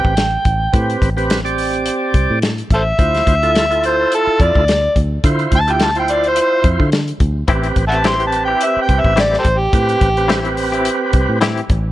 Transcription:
Already playing: tonewheel organ C4 G4 B4, harmonica G5
0.05 fingered electric bass A1, kick
0.17 snare, closed hi-hat
0.45 fingered electric bass A1, kick, closed hi-hat
0.73 fingered electric bass A2, tonewheel organ C4 G4 B4, kick, closed hi-hat
0.90 closed hi-hat
1.02 fingered electric bass A1, kick, closed hi-hat
1.17 tonewheel organ C4 G4 B4, closed hi-hat
1.30 snare, closed hi-hat
1.45 tonewheel organ C4 G4 D5, closed hi-hat
1.58 open hi-hat
1.74 closed hi-hat
1.86 closed hi-hat
2.14 fingered electric bass C2, kick, closed hi-hat
2.30 fingered electric bass A2
2.42 snare, closed hi-hat
2.58 closed hi-hat
2.70 fingered electric bass A1, harmonica A4 C5 E5, kick, closed hi-hat
2.99 fingered electric bass D2, tonewheel organ E4 F4 C5, kick, closed hi-hat
3.15 snare, closed hi-hat
3.27 fingered electric bass D2, kick, closed hi-hat
3.43 tonewheel organ E4 F4 A4, closed hi-hat
3.55 snare, closed hi-hat
3.70 tonewheel organ E4 F4 A4, closed hi-hat
3.84 harmonica C5, closed hi-hat
4.12 harmonica A4, closed hi-hat
4.27 muted fingered electric bass stroke
4.40 fingered electric bass F2, harmonica D5, kick, closed hi-hat
4.55 fingered electric bass D2, kick
4.68 snare, closed hi-hat
4.96 fingered electric bass D2, kick, closed hi-hat
5.24 fingered electric bass D3, tonewheel organ E4 F4 C5, kick, closed hi-hat
5.39 closed hi-hat
5.52 fingered electric bass D2, kick, closed hi-hat
5.56 harmonica A5
5.67 tonewheel organ E4 F4 G4, closed hi-hat
5.72 harmonica G5
5.80 snare, closed hi-hat
5.85 harmonica A5
5.95 tonewheel organ E4 F4 C5, harmonica G5, closed hi-hat
6.08 closed hi-hat
6.13 harmonica D5
6.24 closed hi-hat
6.28 harmonica C5
6.36 closed hi-hat
6.41 harmonica C5
6.64 fingered electric bass F2, kick, closed hi-hat
6.80 fingered electric bass D3, kick
6.92 snare, closed hi-hat
7.08 closed hi-hat
7.20 fingered electric bass D2, kick, closed hi-hat
7.48 fingered electric bass A1, clean electric guitar E3 C4 E4 G4, tonewheel organ C4 G4 B4, kick, closed hi-hat
7.63 closed hi-hat
7.76 fingered electric bass A1, kick, closed hi-hat
7.88 tonewheel organ C4 G4, harmonica E5 F#5 A5, closed hi-hat
7.92 tonewheel organ B4
8.04 clean electric guitar E3 C4 E4 G4, harmonica C6, snare, closed hi-hat
8.20 tonewheel organ C4 G4 B4, closed hi-hat
8.27 harmonica A5
8.32 closed hi-hat
8.45 clean electric guitar G4, harmonica G5
8.49 clean electric guitar C4 E4
8.61 harmonica E5, closed hi-hat
8.77 muted fingered electric bass stroke
8.82 harmonica G5
8.89 fingered electric bass C2, kick, closed hi-hat
9.00 harmonica E5
9.04 fingered electric bass A1, kick
9.16 clean electric guitar E3 C4 E4 G4, harmonica D5, snare, closed hi-hat
9.33 snare
9.39 harmonica G4 A4 C5
9.45 fingered electric bass A1, kick, closed hi-hat
9.58 harmonica G4
9.73 fingered electric bass A2, tonewheel organ C4 G4 B4, kick, closed hi-hat
9.89 closed hi-hat
10.01 fingered electric bass A1, kick, closed hi-hat
10.17 tonewheel organ C4 G4 B4, closed hi-hat
10.28 clean electric guitar E3 C4 E4 G4, snare, closed hi-hat
10.45 tonewheel organ C4 G4 B4, closed hi-hat
10.57 open hi-hat
10.72 clean electric guitar C4 E4 G4, closed hi-hat
10.85 closed hi-hat
11.13 fingered electric bass C2, kick, closed hi-hat
11.29 fingered electric bass A2
11.41 clean electric guitar E3 C4 E4 G4, snare, closed hi-hat
11.57 closed hi-hat
11.70 fingered electric bass A1, kick, closed hi-hat

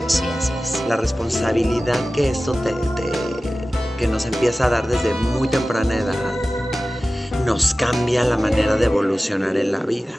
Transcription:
Already playing: picked electric bass D2, tonewheel organ E4
0.13 picked electric bass E2, reed electric piano C4 B4 E5, horn section C4 B4, tonewheel organ C4, kick, closed hi-hat
0.43 picked electric bass B1, reed electric piano C4 B4 E5, kick, closed hi-hat
0.73 reed electric piano C4 B4 E5, clean electric guitar G4 B4 E5, finger snap, snare, closed hi-hat
1.04 picked electric bass C2, reed electric piano C4 B4 D5, kick, closed hi-hat
1.19 picked electric bass E1, snare
1.33 picked electric bass F1, reed electric piano A3 F4 E5, closed hi-hat
1.63 reed electric piano A3 F4 E5, tonewheel organ E4, kick, closed hi-hat
1.79 picked electric bass A1, tonewheel organ D4
1.93 picked electric bass A1, reed electric piano A3 F4 E5, tonewheel organ D4, clean electric guitar A4 C5 E5, finger snap, snare, closed hi-hat
2.23 picked electric bass F1, reed electric piano A3 F4 A4, tonewheel organ C4, kick, closed hi-hat
2.39 snare
2.53 picked electric bass C2, reed electric piano A3 F4 E5, tonewheel organ F4, kick, closed hi-hat
2.83 picked electric bass C2, reed electric piano A3 F4 E5, kick, closed hi-hat
3.13 reed electric piano A3 F4 D5, clean electric guitar A4 C5 E5, finger snap, snare, closed hi-hat
3.43 picked electric bass B1, reed electric piano A3 F4 E5, closed hi-hat
3.73 picked electric bass C2, reed electric piano C3 C4 B4 E5, horn section A3 A4, kick, closed hi-hat
4.02 horn section G3 G4, reed electric piano C4 B4 E5, kick, closed hi-hat
4.32 horn section A3 A4, reed electric piano C4 B4 E5, clean electric guitar G4 B4 E5, finger snap, snare, closed hi-hat
4.63 picked electric bass D2, horn section B3 B4, reed electric piano C4 B4 E5, kick, closed hi-hat
4.92 picked electric bass E2, horn section B3 B4, reed electric piano C4 B4 E5, kick, closed hi-hat
5.23 picked electric bass B1, reed electric piano C4 B4 E5, tonewheel organ D4, kick, closed hi-hat
5.38 tonewheel organ C4
5.52 reed electric piano C4 B4 E5, tonewheel organ C4, clean electric guitar G4 B4 E5, finger snap, snare, closed hi-hat
5.83 picked electric bass C2, tonewheel organ B3, reed electric piano C4 B4 E5, kick, closed hi-hat
5.98 picked electric bass F#1, snare
6.13 picked electric bass G1, reed electric piano G2 B3 G4 F5, tonewheel organ B4, closed hi-hat
6.42 reed electric piano B3 G4 F5, kick, closed hi-hat
6.58 picked electric bass B1
6.72 picked electric bass B1, reed electric piano B3 G4 F5, clean electric guitar G4 B4 F5, finger snap, snare, closed hi-hat
7.02 picked electric bass G1, reed electric piano B3 G4 F5, kick, closed hi-hat
7.32 picked electric bass D2, reed electric piano B3 G4 F5, kick, closed hi-hat
7.62 picked electric bass D2, reed electric piano G5 E6, kick, closed hi-hat
7.78 reed electric piano F5 D6
7.93 clean electric guitar G4 B4 F5, reed electric piano D5 B5, finger snap, snare, closed hi-hat
8.22 picked electric bass B1, reed electric piano A5, closed hi-hat
8.38 reed electric piano B4 G5, snare
8.52 picked electric bass C2, reed electric piano C3 C4 B4 E5, horn section A3 A4, kick, closed hi-hat
8.82 horn section G3 G4, reed electric piano C4 B4 E5, kick, closed hi-hat

